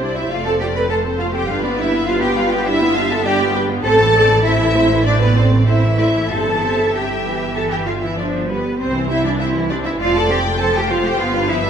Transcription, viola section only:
0.01 G3 E4
0.16 C4 G4
0.31 A3 F4
0.45 C4 A4
0.59 A3 F4
0.73 C4 A4
0.89 A3 F4
1.03 C4 A4
1.18 A3 F4
1.33 C4 A4
1.47 G3 D4
1.62 B3 F4
1.77 G3 D4
1.91 B3 F4
2.06 G3 D4
2.21 B3 F4
2.36 G3 D4
2.51 B3 F4
2.65 G3 D4
2.80 B3 F4
2.95 G3 D4
3.10 B3 F4
3.25 G3 D4
3.39 B3 F4
3.55 G3 D4
3.69 B3 F4
3.83 A3 C4
3.99 E3 A3
4.14 A3 C4
4.28 E3 A3
4.44 A3 C4
4.59 E3 A3
4.74 A3 C4
4.89 E3 A3
5.05 A3 C4
5.20 E3 A3
5.35 A3 C4
5.51 E3 A3
5.66 A3 C4
5.82 E3 A3
5.98 A3 C4
6.15 E3 A3
6.31 G3 C4
6.47 E3 E4
6.63 G3 C4
6.78 E3 E4
6.94 C3
7.24 E3
7.56 E3
7.87 D3
8.02 E3
8.17 F3
8.47 G3
8.78 G3 C4
8.94 E3 E4
9.09 G3 C4
9.25 E3 E4
9.40 G3 C4
9.55 E3 E4
9.70 G3 C4
9.86 E3 E4
10.00 F3 C4
10.15 A3 F4
10.31 F3 C4
10.45 A3 F4
10.60 F3 C4
10.75 A3 F4
10.89 F3 C4
11.04 A3 F4
11.19 F3 B3
11.34 G3 D4
11.48 F3 B3
11.64 G3 D4

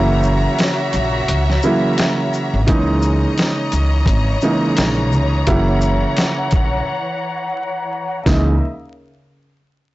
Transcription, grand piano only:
Already playing: C#3 E3 F#3 A#3 E4
1.64 C#3 E3 F#3 A#3 E4
2.67 C#3 E3 G#3 A#3 D#4
4.42 C#3 E3 G#3 A#3 D#4
5.47 C#3 E3 F#3 A#3 E4
8.26 C#3 E3 G#3 A#3 D#4

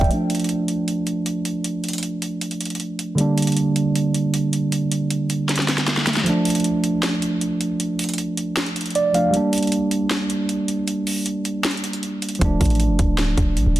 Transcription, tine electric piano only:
Already playing: D5 E5 G5
0.08 F3 A3
0.14 D4
3.15 D3 G3 A#3
3.21 D4
6.24 F3 A3
6.29 D4
8.95 D5
9.13 F3 A3 D4 F5
9.31 G3 A#3
9.36 D4
12.39 F3 A3
12.45 D4

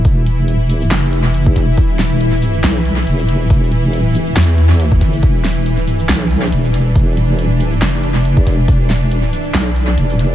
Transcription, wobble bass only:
0.05 E1
0.65 D#1
0.91 F1
2.64 B1
3.07 E1
3.50 E1
4.37 E2
4.82 D#2
5.01 G1
5.23 E1
6.09 B1
6.52 E1
6.96 E1
7.56 D#1
7.82 F1
8.68 E1
9.54 B1
9.98 E1

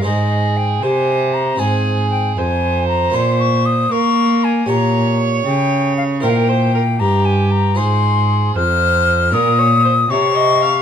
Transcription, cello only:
0.06 G#2
0.83 C3
1.60 G#2
2.37 F2
3.14 A#2
3.92 A#3
4.69 A#2
5.46 C#3
6.23 A#2
7.00 G2
7.77 G#2
8.56 F2
9.33 A#2
10.10 C3

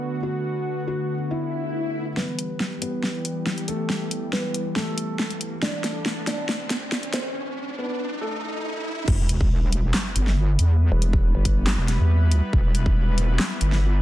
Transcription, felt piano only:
Already playing: B4
0.23 F#4
0.88 F#4
1.31 E4
2.17 B3 B4
2.82 B3 B4
3.68 A3 A4
4.33 B3 B4
4.76 A3 A4
5.62 D4 D5
6.27 D4 D5
7.14 C4 C5
7.78 B3 B4
8.21 A3 A4

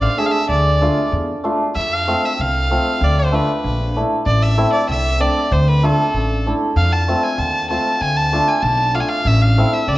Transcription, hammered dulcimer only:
0.18 A3 D4 G#4
0.81 A3 D4 F4
1.44 A3 D4 F4
2.08 A3 C4 F4
2.71 A3 C4 F4
3.32 A3 D4 F4
3.96 A3 D4 E4
4.58 A3 C4 E4
5.20 A3 C4 D4
5.83 A3 D4 F4
6.47 A3 D4 E4
7.08 A3 C4 F4
7.70 A3 C4 F4
8.33 A3 D4 F4
8.94 A3 D4 F4
9.58 A3 C4 E4

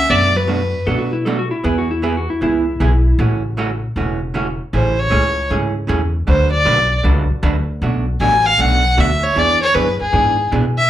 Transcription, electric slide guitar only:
0.87 A4
0.99 F#4
1.13 E4
1.25 A4
1.39 F#4
1.51 E4
1.64 B4
1.78 F#4
1.91 E4
2.03 B4
2.17 F#4
2.30 E4
2.43 E4

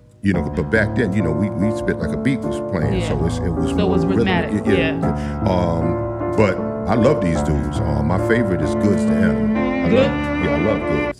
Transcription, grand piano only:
0.34 D2
0.76 A2
1.19 D4 F4
1.61 D4 F4
2.01 A3
2.43 D4 F4
2.82 A1
3.21 E2
3.57 C#4 G4
3.92 C#4 G4
4.29 A3
4.66 C#4 G4
5.03 D2
5.42 A2
5.81 D4 F4
6.20 D4 F4
6.58 A3
6.96 D4 F4
7.35 D2
7.75 A2
8.18 D4 F4
8.62 D4 F4
9.08 A3
9.55 D4 F4
9.99 D2
10.41 A3
10.82 D4 F4

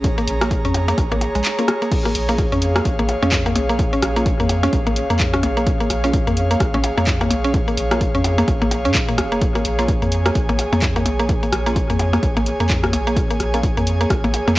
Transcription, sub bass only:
Already playing: A#1
0.27 A#1
0.65 F2
0.98 A#1
1.35 A#1
2.15 A#1
2.52 F2
2.85 A#1
3.23 F2
3.56 A#1
4.02 A#1
4.40 F2
4.73 A#1
5.10 F2
5.43 A#1
5.90 A#1
6.27 F2
6.60 A#1
6.98 F2
7.31 A#1
7.77 A#1
8.15 F2
8.48 A#1
8.85 A#2
9.18 F1
9.65 A#1
10.02 F2
10.35 A#1
10.73 F2
11.06 A#1
11.52 A#1
11.90 F2
12.23 A#1
12.60 F2
12.93 A#1
13.40 A#1
13.77 F2
14.10 A#1
14.48 F2

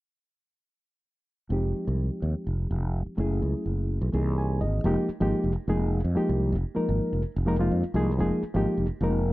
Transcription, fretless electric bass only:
1.50 F1
1.87 C2
2.22 D#2
2.47 F1
2.71 F1
3.06 muted fretless electric bass stroke
3.18 F#1
3.42 C#2
3.66 F#1
4.01 B1
4.13 C2
4.61 G#1
4.84 F1
5.09 muted fretless electric bass stroke
5.21 G#1
5.44 F1
5.68 F1
6.04 F2
6.18 muted fretless electric bass stroke
6.29 C2
6.52 F1
6.77 muted fretless electric bass stroke
6.89 G#1
7.13 F1
7.36 F1
7.71 F2
7.84 muted fretless electric bass stroke
7.94 C2
8.19 F1
8.43 muted fretless electric bass stroke
8.54 G#1
8.78 F1
9.01 F1

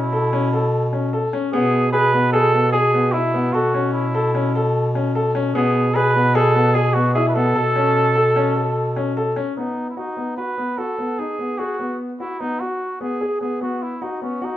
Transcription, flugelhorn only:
Already playing: E4
1.53 G#4
1.93 B4
2.32 A4
2.72 G#4
3.12 E4
3.53 F#4
3.93 E4
5.55 G#4
5.95 B4
6.35 A4
6.74 G#4
6.94 F#4
7.14 G#4
7.29 B4
7.34 A4
9.57 D#4
9.90 E4
9.97 D#4
10.37 B4
10.78 A4
11.19 G#4
11.59 F#4
12.20 E4
12.40 D#4
12.60 F#4
13.01 G#4
13.41 G#4
13.62 F#4
13.82 E4
14.02 D#4
14.23 C#4
14.44 D#4

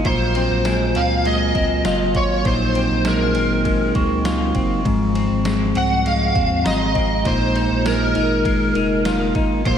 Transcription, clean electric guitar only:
Already playing: G#3 D#4 F4
0.06 A#2
0.36 C4
0.66 G#3
0.96 C4
1.26 G#3
1.56 C4
1.86 F4
2.45 A#2
2.76 C4
3.06 G#3
3.36 C4
3.65 G#3
3.95 C4
4.25 F4
4.55 C4
4.85 G#2
5.16 C4
5.45 G#3
5.75 C4
6.05 G#3
6.35 C4
6.65 F4
6.95 C4
7.25 A#2
7.56 D#4
7.85 G#3
8.16 D#4
8.46 G#3
8.76 D#4
9.06 F4
9.36 D#4
9.66 A#2

